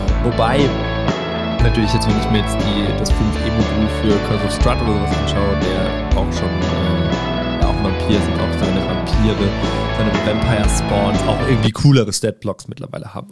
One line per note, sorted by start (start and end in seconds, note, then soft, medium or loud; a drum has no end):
0.07 1.08 A1 loud
0.07 0.32 A2 loud
0.07 0.32 E3 loud
0.07 0.32 A3 loud
0.07 kick loud
0.07 closed hi-hat medium
0.32 0.57 A2 medium
0.32 0.57 E3 loud
0.32 0.58 A3 medium
0.32 0.56 D5 medium
0.57 0.82 A2 loud
0.57 0.82 E3 loud
0.57 0.82 A3 loud
0.57 1.84 E4 medium
0.57 0.64 C#5 medium
0.57 snare medium
0.57 closed hi-hat medium
0.64 0.71 C#5 medium
0.71 0.79 C#5 medium
0.81 1.08 A2 medium
0.81 1.08 E3 medium
0.81 1.09 A3 loud
0.81 0.88 C#5 medium
0.81 2.10 C#5 medium
0.89 0.96 C#5 medium
0.96 1.04 C#5 medium
1.07 1.52 E2 loud
1.07 1.32 A2 medium
1.07 1.33 E3 loud
1.07 1.33 A3 loud
1.07 2.35 G#4 medium
1.07 1.14 E5 medium
1.07 snare loud
1.07 closed hi-hat medium
1.14 1.21 E5 medium
1.21 1.29 E5 medium
1.29 1.36 E5 medium
1.34 1.58 A2 medium
1.34 1.58 E3 medium
1.34 1.59 A3 loud
1.34 1.44 E5 medium
1.44 1.52 E5 medium
1.52 1.60 E5 medium
1.59 2.59 A1 loud
1.59 1.84 A2 loud
1.59 1.84 E3 loud
1.59 1.84 A3 loud
1.59 1.84 G#5 loud
1.59 kick loud
1.59 closed hi-hat medium
1.84 2.08 A2 medium
1.84 2.09 E3 medium
1.84 2.09 A3 medium
1.84 2.09 A5 loud
2.09 2.33 A2 loud
2.09 2.34 E3 loud
2.09 2.35 A3 loud
2.09 2.60 E4 medium
2.09 2.35 F#5 loud
2.09 snare medium
2.09 closed hi-hat medium
2.35 2.58 A2 loud
2.35 2.59 E3 medium
2.35 2.59 A3 medium
2.35 2.60 C#5 medium
2.35 2.60 E5 medium
2.59 3.03 G1 loud
2.59 2.84 G2 medium
2.59 2.85 D3 loud
2.59 2.85 G3 loud
2.59 2.66 C#5 medium
2.59 snare medium
2.59 closed hi-hat medium
2.66 2.73 C#5 medium
2.73 2.80 C#5 medium
2.80 2.87 C#5 medium
2.85 3.09 G2 medium
2.85 3.09 D3 medium
2.85 3.09 G3 medium
2.85 2.94 C#5 medium
3.10 4.11 D2 loud
3.10 3.35 D3 loud
3.10 3.35 A3 loud
3.10 3.36 D4 loud
3.10 kick loud
3.10 crash loud
3.35 3.60 D3 medium
3.35 3.60 A3 medium
3.35 3.61 D4 medium
3.35 3.59 D5 medium
3.60 3.84 D3 medium
3.60 3.84 A3 medium
3.60 3.85 D4 loud
3.60 3.67 C#5 medium
3.60 snare medium
3.60 closed hi-hat medium
3.67 3.75 C#5 medium
3.76 3.82 C#5 medium
3.83 4.08 D3 medium
3.83 4.09 A3 loud
3.83 4.10 D4 loud
3.83 3.90 C#5 medium
3.91 3.97 C#5 medium
3.98 4.04 C#5 medium
4.04 4.10 C#5 medium
4.10 4.54 A1 medium
4.10 4.34 D3 medium
4.10 4.34 A3 loud
4.10 4.35 D4 loud
4.10 5.36 F#4 medium
4.10 4.18 D5 medium
4.10 snare medium
4.10 closed hi-hat medium
4.19 4.25 D5 medium
4.25 4.32 D5 medium
4.33 4.59 D3 medium
4.33 4.59 A3 medium
4.33 4.60 D4 medium
4.33 4.40 D5 medium
4.41 4.48 D5 medium
4.48 4.55 D5 medium
4.56 4.63 D5 medium
4.60 5.61 D2 loud
4.60 4.84 D3 loud
4.60 4.85 A3 loud
4.60 4.86 D4 loud
4.60 4.87 G#5 loud
4.60 kick loud
4.60 closed hi-hat medium
4.85 5.09 D3 medium
4.85 5.10 A3 medium
4.85 5.11 D4 medium
4.85 5.13 F#5 medium
5.11 5.35 D3 loud
5.11 5.35 A3 loud
5.11 5.36 D4 loud
5.11 5.37 E5 loud
5.11 snare medium
5.11 closed hi-hat medium
5.36 5.59 D3 medium
5.36 5.60 A3 loud
5.36 5.61 D4 loud
5.36 6.11 C#5 medium
5.36 5.62 D5 medium
5.60 6.05 A1 loud
5.60 5.85 D3 loud
5.60 5.86 A3 loud
5.60 5.87 D4 loud
5.60 6.11 F#4 medium
5.60 5.68 C#5 medium
5.60 snare medium
5.60 closed hi-hat medium
5.69 5.76 C#5 medium
5.76 5.83 C#5 medium
5.83 6.10 D3 medium
5.83 5.90 C#5 medium
5.87 6.10 A3 medium
5.87 6.14 D4 medium
5.87 5.98 C#5 medium
6.11 6.36 E2 loud
6.11 7.12 E2 loud
6.11 6.36 B2 loud
6.11 6.37 E3 loud
6.11 kick loud
6.11 closed hi-hat medium
6.36 6.60 E2 medium
6.36 6.60 B2 loud
6.36 6.62 E3 loud
6.36 7.37 G#3 medium
6.36 6.62 D5 medium
6.61 6.85 E2 loud
6.61 6.85 B2 loud
6.61 6.87 E3 loud
6.61 7.87 D4 medium
6.61 6.69 C#5 medium
6.61 snare medium
6.61 closed hi-hat medium
6.70 6.77 C#5 medium
6.78 6.85 C#5 medium
6.85 7.10 E2 medium
6.85 7.11 B2 loud
6.85 7.12 E3 loud
6.85 8.12 B4 medium
6.85 6.91 C#5 medium
6.92 6.98 C#5 medium
6.99 7.06 C#5 medium
7.06 7.11 C#5 medium
7.11 7.56 B1 loud
7.11 7.36 E2 medium
7.11 7.37 B2 loud
7.11 7.38 E3 loud
7.11 8.38 B3 medium
7.11 7.19 E5 medium
7.11 snare medium
7.11 closed hi-hat medium
7.19 7.25 E5 medium
7.26 7.34 E5 medium
7.34 7.61 E2 medium
7.34 7.62 B2 medium
7.34 7.63 E3 medium
7.34 7.88 G#3 medium
7.34 7.42 E5 medium
7.43 7.50 E5 medium
7.50 7.58 E5 medium
7.62 8.63 E2 loud
7.62 7.86 E2 loud
7.62 7.87 B2 medium
7.62 7.88 E3 loud
7.62 7.88 G#5 loud
7.62 kick loud
7.62 closed hi-hat medium
7.86 8.12 E2 medium
7.86 8.12 B2 medium
7.86 8.13 E3 loud
7.86 8.87 G#3 medium
7.86 8.13 B4 medium
8.12 8.36 E2 medium
8.12 8.37 B2 loud
8.12 8.38 E3 loud
8.12 9.14 D4 medium
8.12 8.36 C#5 medium
8.12 snare medium
8.12 closed hi-hat medium
8.36 8.62 E2 loud
8.36 8.62 B2 medium
8.36 8.63 E3 loud
8.36 9.14 B4 medium
8.36 8.62 D5 loud
8.63 9.07 B1 medium
8.63 8.87 E2 loud
8.63 8.88 B2 medium
8.63 8.88 E3 medium
8.63 9.13 B3 medium
8.63 8.69 E5 medium
8.63 snare medium
8.63 closed hi-hat medium
8.70 8.76 E5 medium
8.77 8.83 E5 medium
8.83 8.90 E5 medium
8.88 9.12 E2 medium
8.88 9.12 B2 medium
8.88 9.12 E3 medium
8.88 9.13 G#3 medium
8.88 8.98 E5 medium
9.13 10.14 A1 loud
9.13 9.37 A2 loud
9.13 9.38 E3 loud
9.13 9.38 A3 loud
9.13 kick loud
9.13 crash loud
9.38 9.62 A2 medium
9.38 9.62 E3 medium
9.38 9.63 A3 loud
9.38 9.62 D5 medium
9.62 9.87 A2 loud
9.62 9.87 E3 loud
9.62 9.88 A3 loud
9.62 10.89 E4 medium
9.62 9.69 C#5 medium
9.62 snare medium
9.62 closed hi-hat medium
9.69 9.76 C#5 medium
9.77 9.84 C#5 medium
9.85 10.12 A2 medium
9.85 10.13 E3 loud
9.85 9.91 C#5 medium
9.89 10.13 A3 loud
9.89 11.14 C#5 medium
9.89 9.99 C#5 medium
10.00 10.06 C#5 medium
10.06 10.14 C#5 medium
10.13 10.58 E2 loud
10.13 10.38 A2 medium
10.13 10.38 E3 loud
10.13 10.39 A3 loud
10.13 11.14 G#4 medium
10.13 10.22 E5 loud
10.13 snare medium
10.13 closed hi-hat medium
10.22 10.28 E5 medium
10.29 10.36 E5 medium
10.36 10.63 A2 medium
10.36 10.63 E3 medium
10.36 10.64 A3 medium
10.36 10.44 E5 medium
10.45 10.50 E5 medium
10.51 10.57 E5 medium
10.58 10.65 E5 medium
10.64 11.08 A1 loud
10.64 10.88 A2 loud
10.64 10.88 E3 loud
10.64 10.89 A3 loud
10.64 10.90 G#5 loud
10.64 kick loud
10.64 closed hi-hat medium
10.89 11.13 A2 medium
10.89 11.13 E3 medium
10.89 11.13 A3 loud
10.89 11.16 F#5 medium
11.14 11.58 G1 loud
11.14 11.39 G2 medium
11.14 11.39 D3 loud
11.14 11.39 G3 loud
11.14 11.40 E5 loud
11.14 snare medium
11.14 closed hi-hat medium
11.40 11.63 G2 medium
11.40 11.63 D3 medium
11.40 11.64 G3 loud
11.40 11.65 D5 medium
11.40 11.63 D5 medium
11.64 11.68 G2 loud
11.64 11.68 D3 loud
11.64 11.68 G3 medium
11.64 11.68 C#5 medium
11.64 snare medium
11.64 closed hi-hat medium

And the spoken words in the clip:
Wobei, natürlich jetzt, wenn ich mir jetzt die, das 5e-Modul für Curse of Strut oder sowas anschaue, der auch schon äh, ja auch ein Vampir sind, auch seine Vampire, seine Vampire Spawns auch irgendwie coolere Statblocks mittlerweile haben.